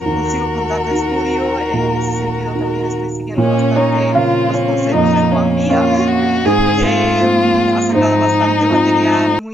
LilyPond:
<<
  \new Staff \with { instrumentName = "Felt piano" } { \time 4/4 \key bes \minor \tempo 4 = 78 << { r1 | r8 des''8 f''4 ees''4 des''4 | aes'2 c''2 | } \\ { ees,4 <ees' ges' bes'>4 bes,4 <ees' ges' bes'>4 | bes,4 <des f' bes'>4 f,4 <des' bes' f''>4 | aes,4 <c' f' c''>4 aes,4 <c' f' c''>4 | } >> }
  \new Staff \with { instrumentName = "Violin" } { \time 4/4 \key bes \minor bes'2.~ bes'8 r8 | des'8 ees'8 f'8 des'8 ees'8 des'8 f'8 ges'8 | aes'8 f'4. ees'2 | }
  \new Staff \with { instrumentName = "Cello" } { \time 4/4 \key bes \minor ges'2.~ ges'8 r8 | des'4 c'4 bes4 bes4 | c'8 c'8 bes4 aes8 ees'4. | }
>>